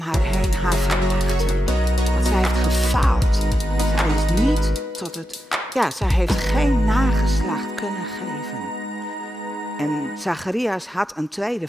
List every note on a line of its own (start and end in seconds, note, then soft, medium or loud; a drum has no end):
0.12 1.66 F#1 medium
0.12 0.69 F#3 loud
0.12 0.41 F#3 loud
0.12 1.67 F#3 medium
0.12 1.67 C#4 medium
0.12 1.67 E4 medium
0.12 0.69 F#4 medium
0.12 0.41 F#4 medium
0.12 0.41 G#4 loud
0.12 0.70 G#4 medium
0.12 1.67 G#4 medium
0.12 1.67 A#4 loud
0.12 0.70 A#4 medium
0.12 0.43 C#5 loud
0.12 0.41 E5 loud
0.12 0.71 E5 loud
0.12 0.41 A#5 loud
0.12 kick loud
0.12 closed hi-hat medium
0.33 closed hi-hat medium
0.44 0.70 F#3 loud
0.44 0.70 F#4 medium
0.44 0.70 G#4 medium
0.44 0.70 E5 medium
0.44 0.70 A#5 loud
0.44 kick medium
0.44 closed hi-hat medium
0.53 closed hi-hat medium
0.70 1.46 F#3 medium
0.70 0.99 F#3 medium
0.70 1.46 F#4 medium
0.70 0.99 F#4 medium
0.70 0.99 G#4 medium
0.70 1.47 G#4 medium
0.70 1.47 A#4 medium
0.70 0.86 C#5 medium
0.70 0.99 E5 medium
0.70 0.99 A#5 loud
0.70 0.99 A#5 medium
0.70 open hi-hat medium
0.74 1.48 E5 loud
0.91 clap loud
0.91 closed hi-hat medium
1.02 1.27 F#3 medium
1.02 1.27 F#4 medium
1.02 1.27 G#4 medium
1.02 1.27 E5 medium
1.02 1.27 A#5 loud
1.10 1.31 C#5 medium
1.10 closed hi-hat medium
1.21 closed hi-hat medium
1.29 1.50 F#3 medium
1.29 1.50 F#4 medium
1.29 1.50 G#4 medium
1.29 1.50 E5 medium
1.29 1.50 C#6 medium
1.29 closed hi-hat medium
1.40 1.61 A#4 medium
1.48 1.66 F#3 medium
1.48 1.66 F#4 medium
1.48 1.66 G#4 medium
1.48 1.66 A#4 medium
1.48 1.66 E5 loud
1.48 closed hi-hat medium
1.66 3.20 B1 medium
1.66 2.22 B3 loud
1.66 1.95 B3 loud
1.66 3.20 B3 medium
1.66 4.73 D#4 loud
1.66 2.23 F#4 medium
1.66 1.95 F#4 medium
1.66 3.20 A#4 medium
1.66 2.24 A#4 medium
1.66 1.95 C#5 loud
1.66 2.24 C#5 medium
1.66 1.97 D#5 loud
1.66 1.95 D#5 loud
1.66 1.95 A#5 loud
1.66 closed hi-hat medium
1.70 2.25 D#5 loud
1.87 closed hi-hat medium
1.98 2.24 B3 loud
1.98 2.24 F#4 medium
1.98 2.24 C#5 medium
1.98 2.24 D#5 medium
1.98 2.24 A#5 loud
1.98 closed hi-hat medium
2.06 closed hi-hat medium
2.24 3.00 B3 loud
2.24 2.53 B3 medium
2.24 3.00 F#4 medium
2.24 2.53 F#4 medium
2.24 3.01 A#4 medium
2.24 2.53 C#5 medium
2.24 3.01 C#5 medium
2.24 2.53 D#5 medium
2.24 2.40 D#5 medium
2.24 2.53 A#5 medium
2.24 open hi-hat medium
2.28 3.02 D#5 loud
2.45 clap loud
2.45 closed hi-hat medium
2.56 2.81 B3 medium
2.56 2.81 F#4 medium
2.56 2.81 C#5 medium
2.56 2.81 D#5 medium
2.56 2.81 A#5 loud
2.64 2.85 D#5 medium
2.64 closed hi-hat medium
2.75 closed hi-hat medium
2.83 3.04 B3 medium
2.83 3.04 F#4 medium
2.83 3.04 C#5 medium
2.83 3.04 D#5 medium
2.83 3.04 B5 medium
2.83 closed hi-hat medium
2.94 3.15 B4 medium
2.94 kick medium
3.02 3.19 B3 medium
3.02 3.20 F#4 medium
3.02 3.20 A#4 medium
3.02 3.20 C#5 medium
3.02 3.20 D#5 loud
3.02 kick loud
3.02 closed hi-hat medium
3.20 4.74 G#1 medium
3.20 3.76 G#3 loud
3.20 4.74 G#3 medium
3.20 3.49 G#3 loud
3.20 4.74 B3 loud
3.20 3.77 D#4 medium
3.20 3.49 D#4 loud
3.20 4.74 F#4 medium
3.20 3.78 F#4 medium
3.20 3.78 A#4 medium
3.20 3.49 B4 loud
3.20 3.79 B4 loud
3.20 3.50 D#5 loud
3.20 3.49 F#5 loud
3.20 4.74 A#5 medium
3.20 3.49 A#5 loud
3.20 kick loud
3.20 closed hi-hat medium
3.41 closed hi-hat medium
3.52 3.78 G#3 loud
3.52 3.78 D#4 medium
3.52 3.78 B4 medium
3.52 3.78 F#5 medium
3.52 3.78 A#5 loud
3.52 kick medium
3.52 closed hi-hat medium
3.60 closed hi-hat medium
3.78 4.54 G#3 medium
3.78 4.07 G#3 medium
3.78 4.54 D#4 medium
3.78 4.07 D#4 medium
3.78 4.54 F#4 medium
3.78 4.55 A#4 medium
3.78 4.07 B4 medium
3.78 4.55 B4 loud
3.78 3.94 D#5 medium
3.78 4.07 F#5 medium
3.78 4.07 A#5 medium
3.78 open hi-hat medium
3.99 clap loud
3.99 closed hi-hat medium
4.09 4.35 G#3 medium
4.09 4.35 D#4 medium
4.09 4.35 B4 medium
4.09 4.35 F#5 medium
4.09 4.35 A#5 loud
4.18 4.39 D#5 medium
4.18 closed hi-hat medium
4.29 closed hi-hat medium
4.37 4.58 G#3 medium
4.37 4.58 D#4 medium
4.37 4.58 B4 medium
4.37 4.58 F#5 medium
4.37 4.58 B5 medium
4.37 closed hi-hat medium
4.48 4.68 B4 medium
4.56 4.73 G#3 medium
4.56 4.73 D#4 medium
4.56 4.74 F#4 medium
4.56 4.74 A#4 medium
4.56 4.74 B4 loud
4.56 closed hi-hat medium
4.76 closed hi-hat medium
4.95 closed hi-hat medium
5.05 closed hi-hat medium
5.14 closed hi-hat medium
5.33 open hi-hat medium
5.53 clap loud
5.53 closed hi-hat medium
5.72 closed hi-hat medium
5.83 closed hi-hat medium
5.91 closed hi-hat medium
6.02 kick medium
6.10 kick loud
6.10 closed hi-hat medium
6.27 7.41 G#1 medium
6.27 10.47 G#3 medium
6.27 10.13 G#3 medium
6.27 10.13 B3 loud
6.27 10.49 D#4 medium
6.27 10.13 D#4 medium
6.27 10.13 F#4 medium
6.27 10.50 F#4 medium
6.27 10.50 B4 medium
6.27 10.13 B4 medium
6.27 10.13 F#5 medium
6.27 10.13 A#5 medium
6.27 10.13 A#5 loud
6.27 kick loud
6.27 snare loud
6.27 clap medium
6.31 10.53 B4 loud
6.31 10.52 A#5 medium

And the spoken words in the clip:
haar heen haar verachten. Want zij heeft gefaald. Zij is niet tot het, ja, zij heeft geen nageslacht kunnen geven. En Zacharias had een tweede